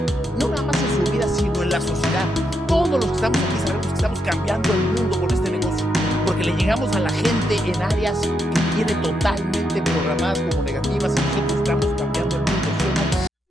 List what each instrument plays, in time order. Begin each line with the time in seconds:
Already playing: analog synth pad D#4, soft synth lead B4
0.08 picked electric bass C#2, analog synth pad C#3 G#3 B3 E4, synth arpeggio sound G#3, kick, closed hi-hat
0.24 picked electric bass G#1, closed hi-hat
0.41 picked electric bass C#2, synth arpeggio sound B3, soft synth lead G#4, closed hi-hat
0.57 picked electric bass C#2, closed hi-hat
0.73 picked electric bass C#2, synth arpeggio sound C#4, snare, closed hi-hat
0.89 picked electric bass C#2, closed hi-hat
1.06 picked electric bass C#2, synth arpeggio sound E4, closed hi-hat
1.22 picked electric bass C#2, closed hi-hat
1.38 picked electric bass C#2, synth arpeggio sound G#4, kick, closed hi-hat
1.54 picked electric bass C#2, closed hi-hat
1.71 picked electric bass C#2, synth arpeggio sound C#5, closed hi-hat
1.87 picked electric bass G#1, closed hi-hat
2.03 picked electric bass G#1, synth arpeggio sound E4, snare, closed hi-hat
2.20 picked electric bass G#1, closed hi-hat
2.36 picked electric bass C#2, synth arpeggio sound E4, closed hi-hat
2.52 picked electric bass C#2, closed hi-hat
2.69 picked electric bass F#1, synth arpeggio sound F#3, analog synth pad F#3 C#4 G#4 A#4, soft synth lead F#4, kick, closed hi-hat
2.85 picked electric bass F#2, closed hi-hat
3.01 picked electric bass F#1, synth arpeggio sound A#3, closed hi-hat
3.18 picked electric bass F#1, closed hi-hat
3.34 picked electric bass F#1, synth arpeggio sound C#4, snare, closed hi-hat
3.50 picked electric bass F#1, closed hi-hat
3.67 picked electric bass F#1, synth arpeggio sound E4, closed hi-hat
3.83 picked electric bass F#1, closed hi-hat
3.99 picked electric bass F#1, synth arpeggio sound F#4, kick, closed hi-hat
4.15 picked electric bass F#1, closed hi-hat
4.32 picked electric bass F#1, synth arpeggio sound E4, closed hi-hat
4.48 picked electric bass F#1, closed hi-hat
4.64 picked electric bass F#1, synth arpeggio sound F#3, soft synth lead F#4, snare, closed hi-hat
4.81 picked electric bass F#1
4.97 picked electric bass F#1, synth arpeggio sound A#3, closed hi-hat
5.13 picked electric bass F#1, closed hi-hat
5.30 picked electric bass G#1, analog synth pad G#3 D#4 F#4 B4, synth arpeggio sound B3, kick, closed hi-hat
5.46 picked electric bass G#2, closed hi-hat
5.62 picked electric bass G#1, soft synth lead D#4, synth arpeggio sound D#4, closed hi-hat
5.78 picked electric bass G#1, closed hi-hat
5.95 picked electric bass G#1, synth arpeggio sound F#4, snare, closed hi-hat
6.11 picked electric bass G#1, closed hi-hat
6.27 picked electric bass G#1, synth arpeggio sound D#4, closed hi-hat
6.44 picked electric bass G#1, closed hi-hat
6.60 picked electric bass G#1, synth arpeggio sound F#3, kick, closed hi-hat
6.76 picked electric bass G#1, closed hi-hat
6.93 picked electric bass G#1, synth arpeggio sound G#3, closed hi-hat
7.09 picked electric bass G#1, closed hi-hat
7.25 picked electric bass G#1, synth arpeggio sound B3, snare, closed hi-hat
7.42 picked electric bass G#1, closed hi-hat
7.58 picked electric bass G#1, synth arpeggio sound D#4, closed hi-hat
7.74 picked electric bass G#1, closed hi-hat
7.90 picked electric bass E2, analog synth pad E3 B3 G#4, synth arpeggio sound G#4, soft synth lead G#4, kick, closed hi-hat
8.07 picked electric bass E1, closed hi-hat
8.23 picked electric bass E2, synth arpeggio sound E4, closed hi-hat
8.39 picked electric bass E2, closed hi-hat
8.56 picked electric bass E2, synth arpeggio sound G#3, snare, closed hi-hat
8.72 picked electric bass E2, closed hi-hat
8.88 picked electric bass E2, synth arpeggio sound B3, closed hi-hat
9.05 picked electric bass E2, closed hi-hat
9.21 picked electric bass E2, synth arpeggio sound D#4, kick, closed hi-hat
9.37 picked electric bass E2, closed hi-hat
9.53 picked electric bass E2, synth arpeggio sound E4, closed hi-hat
9.70 picked electric bass E2, closed hi-hat
9.86 picked electric bass E2, synth arpeggio sound G#4, soft synth lead B4, snare, closed hi-hat
10.03 picked electric bass E2
10.19 picked electric bass E2, synth arpeggio sound E4, closed hi-hat
10.35 picked electric bass E2, closed hi-hat
10.51 picked electric bass C#2, analog synth pad C#3 G#3 E4, synth arpeggio sound G#3, kick, closed hi-hat
10.68 picked electric bass G#1, closed hi-hat
10.84 picked electric bass C#2, synth arpeggio sound B3, soft synth lead G#4, closed hi-hat
11.00 picked electric bass C#2, closed hi-hat
11.17 picked electric bass C#2, synth arpeggio sound C#4, snare, closed hi-hat
11.33 picked electric bass C#2, closed hi-hat
11.49 picked electric bass C#2, synth arpeggio sound E4, closed hi-hat
11.65 picked electric bass C#2, closed hi-hat
11.82 picked electric bass C#2, synth arpeggio sound G#4, kick, closed hi-hat
11.98 picked electric bass C#2, closed hi-hat
12.14 picked electric bass B1, synth arpeggio sound E4, closed hi-hat
12.31 picked electric bass C#2, closed hi-hat
12.47 picked electric bass G#1, synth arpeggio sound G#3, snare, closed hi-hat
12.63 picked electric bass G#1, snare, closed hi-hat
12.80 picked electric bass C#2, synth arpeggio sound B3, snare, closed hi-hat
12.96 picked electric bass C#2, snare, closed hi-hat
13.12 picked electric bass F#1, synth arpeggio sound F#3, analog synth pad F#3 C#4 E4 G#4 A#4, soft synth lead F#4, kick, closed hi-hat, crash